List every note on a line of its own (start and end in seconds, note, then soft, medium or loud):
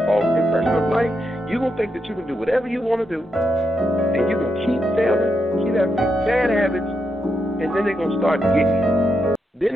0.00 0.70 C#2 soft
0.00 0.23 E3 soft
0.00 0.23 G#3 soft
0.00 0.23 B3 soft
0.00 0.24 E4 medium
0.00 0.70 G#4 soft
0.00 0.70 B4 medium
0.00 0.70 C#5 medium
0.00 0.70 D#5 medium
0.00 0.21 E5 medium
0.21 0.62 E3 soft
0.21 0.64 G#3 soft
0.21 0.64 B3 soft
0.21 0.64 E4 soft
0.21 0.66 E5 medium
0.62 3.29 A1 soft
0.62 3.30 E3 soft
0.62 3.30 A3 soft
0.62 3.31 C4 soft
0.62 2.88 C5 medium
0.62 2.92 F#5 medium
0.67 3.32 E4 soft
0.67 2.88 A4 medium
3.33 3.77 E2 soft
3.33 3.75 B4 medium
3.33 3.74 C#5 medium
3.33 3.77 E5 medium
3.78 4.58 F#3 soft
3.78 4.58 G#3 soft
3.78 4.58 C#4 soft
3.78 4.59 E4 soft
3.78 3.99 D#5 medium
3.98 4.19 C#5 medium
4.18 4.78 F#4 soft
4.18 4.78 G#4 soft
4.18 4.82 B4 medium
4.63 5.47 F#3 soft
4.63 5.48 G#3 soft
4.63 5.48 C#4 soft
4.63 5.48 E4 soft
4.82 5.04 D#5 medium
5.04 5.94 F#4 soft
5.04 5.94 G#4 soft
5.04 5.97 C#5 medium
5.52 5.94 F#3 soft
5.52 5.94 G#3 soft
5.52 5.95 C#4 soft
5.52 5.95 E4 soft
5.98 6.41 B1 soft
5.98 8.00 C#5 medium
5.98 7.99 D#5 medium
5.98 7.63 F#5 medium
6.41 7.19 F#3 soft
6.41 7.19 G#3 soft
6.41 7.19 C#4 soft
6.41 7.19 D#4 soft
7.23 7.99 F#3 soft
7.23 7.99 G#3 soft
7.23 7.99 C#4 soft
7.23 7.99 D#4 soft
7.64 8.40 F#5 soft
7.64 8.41 G#5 soft
7.70 8.43 C#6 soft
7.70 8.44 D#6 soft
8.04 8.40 F#3 soft
8.04 8.40 G#3 soft
8.04 8.40 C#4 soft
8.04 8.40 D#4 soft
8.41 8.83 F#1 soft
8.41 8.81 A#4 medium
8.41 8.82 C#5 medium
8.41 8.83 E5 medium
8.82 9.35 G#3 soft
8.82 9.35 A#3 soft
8.82 9.35 C#4 soft
8.82 9.35 E4 soft
8.82 9.25 D#5 medium
9.23 9.35 G#4 soft
9.23 9.35 A#4 soft
9.23 9.35 C#5 medium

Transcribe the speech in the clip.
false impression of life, you're gonna think that you can do whatever you want to do, and you're gonna keep failing, keep having these bad habits, and then they're gonna start getting you. Then